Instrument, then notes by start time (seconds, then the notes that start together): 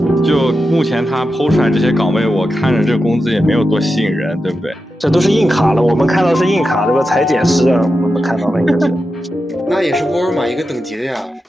felt piano
0.02 E3 A#3
0.06 C4 G4
1.48 D#3 G#3
1.52 C4 F4
2.62 D#3 G#3 C4
2.68 F4
3.39 D#3 G#3 C4
3.45 D#4
5.06 D#3 A#3 C#4
5.12 F#4
5.58 D#3 A#3 C#4
5.64 F#4
5.94 E3 C4
5.98 D4 F#4
6.34 C6
6.57 A5
6.71 F#5
7.11 F#5
7.42 F3 C4 C#4
7.48 G#4
8.54 F3 C4
8.58 C#4 G#4
9.31 D4 A#4
9.53 C5
9.67 F4 D5
9.93 G#4 F5
10.05 F4 D5
10.27 D4 A#4